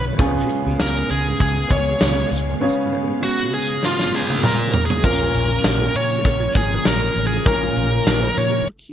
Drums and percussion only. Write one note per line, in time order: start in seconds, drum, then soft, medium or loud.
0.06 shaker soft
0.19 kick loud
0.19 closed hi-hat medium
0.19 shaker medium
0.36 shaker soft
0.49 closed hi-hat medium
0.49 shaker soft
0.66 shaker soft
0.79 snare loud
0.79 closed hi-hat loud
0.79 shaker medium
0.97 shaker soft
1.10 closed hi-hat medium
1.10 shaker medium
1.27 shaker soft
1.40 kick medium
1.40 closed hi-hat medium
1.40 shaker medium
1.58 shaker soft
1.70 kick medium
1.70 closed hi-hat medium
1.70 shaker soft
1.87 shaker soft
2.01 snare loud
2.01 closed hi-hat medium
2.01 shaker medium
2.17 shaker soft
2.31 closed hi-hat medium
2.48 shaker soft
3.83 snare medium
3.99 snare medium
4.30 high tom medium
4.43 mid tom medium
4.74 floor tom loud
4.90 floor tom loud
5.04 kick loud
5.04 crash loud
5.04 shaker medium
5.21 shaker medium
5.34 closed hi-hat medium
5.51 shaker soft
5.64 snare loud
5.64 closed hi-hat loud
5.64 tambourine medium
5.64 shaker medium
5.81 shaker soft
5.95 closed hi-hat medium
5.95 shaker medium
6.12 shaker soft
6.25 kick medium
6.25 closed hi-hat medium
6.25 shaker medium
6.42 shaker medium
6.55 kick medium
6.55 closed hi-hat medium
6.72 shaker soft
6.85 snare loud
6.85 closed hi-hat medium
6.85 tambourine medium
6.85 shaker medium
7.02 shaker soft
7.16 closed hi-hat medium
7.16 shaker medium
7.33 shaker soft
7.46 kick loud
7.46 closed hi-hat medium
7.46 shaker medium
7.63 shaker soft
7.76 closed hi-hat medium
7.93 shaker soft
8.07 snare loud
8.07 closed hi-hat loud
8.07 tambourine medium
8.07 shaker medium
8.24 shaker soft
8.37 closed hi-hat medium
8.37 shaker medium
8.54 shaker soft